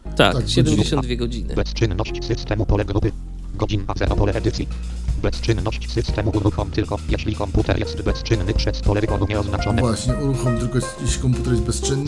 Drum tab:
HH |----------------|----------------|x-xxx-xxx-xxx-xx|x-xxx-xxx-xxx-xx|
SD |----------------|----------------|--r--r----r-----|--r----r--r-r---|
BD |----------------|----------------|o---o---o---o---|o---o---o---o---|

HH |x-xxx-xxx-xxx-xx|x-xxx-xxx-xxx-xx|
SD |--r---r---r-----|--r---r---r-----|
BD |o---o---o---o---|o---o---o---o---|